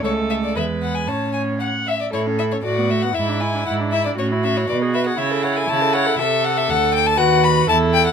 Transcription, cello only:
X:1
M:2/4
L:1/8
Q:1/4=118
K:A
V:1 name="Cello" clef=bass
C,,2 E,,2 | A,,3 z | A,,2 A,,2 | G,,2 G,,2 |
A,,2 B,,2 | C,2 C,2 | [K:Bphr] C,2 D,,2 | ^D,,2 E,,2 |]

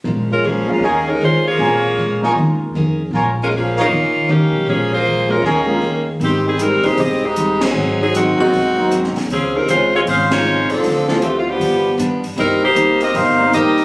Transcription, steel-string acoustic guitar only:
X:1
M:4/4
L:1/8
Q:"Swing" 1/4=156
K:Ab
V:1 name="Steel-string acoustic guitar"
[B,,F,A,D] z [B,,F,A,D] z [E,B,DA] z [E,B,DA] z | [B,,F,A,D] z [B,,F,A,D] z [E,B,DA] z [E,B,DA] z | [B,,F,A,D] z [B,,F,A,D] z [E,B,DA] z [E,B,DA] z | [B,,F,A,D] z [B,,F,A,D] z [E,B,DA] z [E,B,DA] z |
[A,,G,CE] z [A,,G,CE] z [A,,G,CE] z [A,,G,CE] z | [A,,_G,CE] z [A,,G,CE] z [A,,G,CE] z [A,,G,CE] z | [D,A,CF] z [D,A,CF] z [D,A,CF] z [D,A,CF] z | [=D,=A,CF] z [D,A,CF] z [G,,F,=B,=D] z [G,,F,B,D] z |
[C,G,B,E] z [C,G,B,E] z [C,G,B,E] z [C,G,B,E] z |]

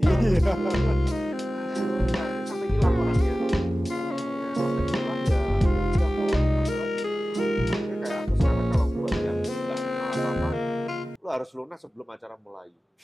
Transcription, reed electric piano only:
X:1
M:4/4
L:1/16
Q:"Swing 16ths" 1/4=86
K:Fm
V:1 name="Reed electric piano"
[A,EFGc]3 [A,EFGBc]6- [A,EFGBc] [A,EFGc]6 | [B,DFAc]3 [B,DFAc]6- [B,DFAc] [D,B,FAc]6 | [A,EFGc]3 [A,EFG=de]6- [A,EFGde] [A,EFGB]6 | [B,DFAc]3 [D,B,FA=Bc]6- [D,_B,FA=Bc] [D,_B,FAe]6 |]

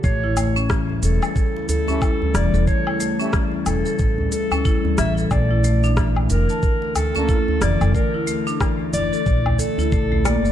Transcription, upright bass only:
X:1
M:4/4
L:1/16
Q:"Swing 16ths" 1/4=91
K:none
V:1 name="Upright bass" clef=bass
A,,,6 E,,, z6 z E,,, E,,, | z6 E,,, z A,,, z4 z A,,, z | _B,,,6 F,,, z6 z F,,, F,,, | z6 F,,, z _B,,, z3 B,,,3 F,,, |]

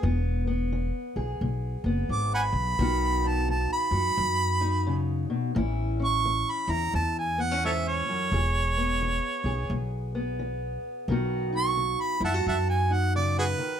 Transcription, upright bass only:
X:1
M:4/4
L:1/8
Q:"Swing" 1/4=87
K:E
V:1 name="Upright bass" clef=bass
E,,,3 B,,, B,,, F,,, G,,, B,,, | B,,,3 F,, F,,4 | A,,,3 E,, E,,4 | E,,,3 B,,, B,,,4 |
B,,,3 F,, F,,4 |]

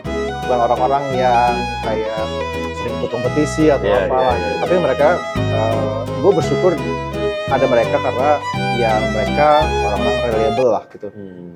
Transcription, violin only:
X:1
M:3/4
L:1/8
Q:"Swing" 1/4=169
K:E
V:1 name="Violin"
e f3 c e | f g3 A c- | c B2 B c d | e4 z a |
g2 d2 e2 | d2 ^B2 B f | e2 B2 d2 | =d2 B2 B b |
=g2 e2 g a | g2 d2 ^e g |]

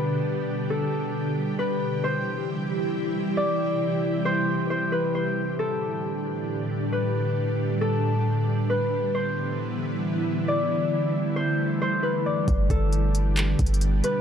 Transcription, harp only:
X:1
M:4/4
L:1/8
Q:1/4=135
K:G
V:1 name="Harp"
z3 A4 B | z c z4 z d | z3 c2 c B c | z A z4 z B |
z3 A4 B | z c z4 z d | z3 c2 c B d | z A z4 z B |]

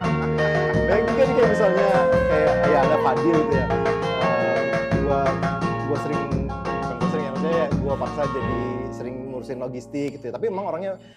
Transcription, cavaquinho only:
X:1
M:4/4
L:1/16
Q:1/4=86
K:Bbm
V:1 name="Cavaquinho"
[EBd]2 [EBdg] [EBdg] z [Bdg] [EBdg] [Bdg] [E=Acf]2 [EAcf] [EAcf] z [Acf] [EAcf] [Acf] | [Bdfa]2 [Bdfa] [Bdfa] z [dfa] [Bdfa] [dfa] [Bdfa]2 [Bdfa] [Bdfa] z [dfa] [Bdfa] [dfa] | [Bdfa]2 [Bdfa] [Bdfa] z [dfa] [Bdfa] [dfa] [GBde]2 [GBde] [GBde] z [Bde] [GBde] [Bde] | [Bdfa]16 |]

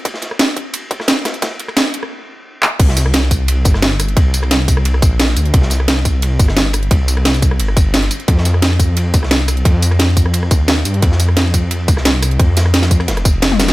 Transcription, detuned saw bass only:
X:1
M:4/4
L:1/8
Q:1/4=175
K:Cm
V:1 name="Detuned saw bass" clef=bass
z8 | z8 | C,,4- C,, G,,,3 | C,,4- C,, B,,,2 D,, |
C,,4- C,, G,,,3 | C,,4 G,,,3 z | F,,4- F,, C,,3 | F,,4- F,, E,,2 G,, |
F,,4- F,, C,,3 | F,,4 F,,,4 |]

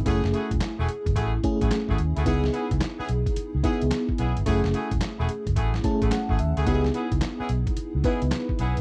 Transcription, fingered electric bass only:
X:1
M:4/4
L:1/16
Q:"Swing 16ths" 1/4=109
K:C#m
V:1 name="Fingered electric bass" clef=bass
F,,, F,,, z E,,, z E,,, z F,,, A,,,2 z A,,, z G,,, D,, =D,, | C,,2 z C,, z2 B,,, z2 C,, z C,, z2 B,,, =G,,, | F,,, F,,, z E,,, z E,,, z F,,, A,,,2 z A,,, z G,,, D,, =D,, | C,,2 z C,, z2 B,,, z2 C,, z C,, z2 B,,, =G,,, |]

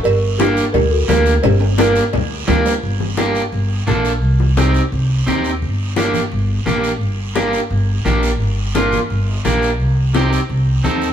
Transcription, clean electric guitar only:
X:1
M:4/4
L:1/8
Q:1/4=172
K:Gm
V:1 name="Clean electric guitar"
z2 [B,DG] z3 [B,DG] z | z2 [B,DG] z3 [B,DG] z | z2 [B,DG] z3 [B,DA] z | z2 [CEG] z3 [CEG] z |
z2 [B,DG] z3 [B,DG] z | z2 [B,DG] z3 [B,DG] z | z2 [B,DF] z3 [B,DG] z | z2 [CEG] z3 [CEA] z |]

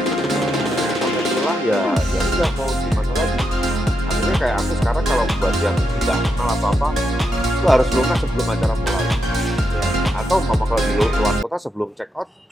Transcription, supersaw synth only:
X:1
M:4/4
L:1/16
Q:1/4=126
K:Fm
V:1 name="Supersaw synth"
[A,CFcf]2 [A,CFcf]2 [A,CFcf]2 [A,CFcf]2 [A,CFcf]2 [A,CFcf]2 [A,CFcf]2 [A,CFcf]2 | [A,CFcf]2 [A,CFcf] [A,CFcf]6- [A,CFcf] [A,CFca]2 [A,CFce] [A,CFcf] [A,CFcf]2 | [A,CFcf]2 [A,CFcf] [A,CFcf]6- [A,CFcf] [A,CFca]2 [A,CFce] [A,CFcf] [A,CFcf]2 | [B,DFdf]2 [B,DFdf] [B,DFdf]6- [B,DFdf] [B,DFda]2 [B,DFde] [B,DFdf] [B,DFdf]2 |
[B,DFdf]2 [B,DFdf] [B,DFdf]6- [B,DFdf] [B,DFdg] [B,DFda]2 [B,DFdg]3 | [A,CFcf]2 [A,CFcf] [A,CFcf]6- [A,CFcf] [A,CFca]2 [A,CFce] [A,CFcf] [A,CFcf]2 |]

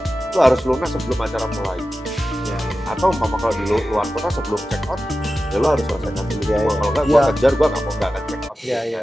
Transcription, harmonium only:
X:1
M:4/4
L:1/16
Q:"Swing 16ths" 1/4=113
K:Dm
V:1 name="Harmonium"
[A,DEAd]3 [A,DEAd]3 [A,DEAd]8- [A,DEAd]2 | [B,DFBd]3 [B,DFd]3 [B,DFBd]8- [B,DFBd]2 | [B,DGAd]3 [B,DGAd]3 [B,DGAd]8- [B,DGAd]2 | [A,DEAd]3 [A,DEAe]3 [A,DEAd]8- [A,DEAd]2 |]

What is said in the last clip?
lu harus lunas sebelum acara mulai. Iya, iya. Atau mama kalau di lu- luar kota sebelum check out, ya lu harus selesaikan dulu Iya, semua. iya. Kalau nggak gua Iya. kejar, gua nggak mau nggak akan check out Iya, iya.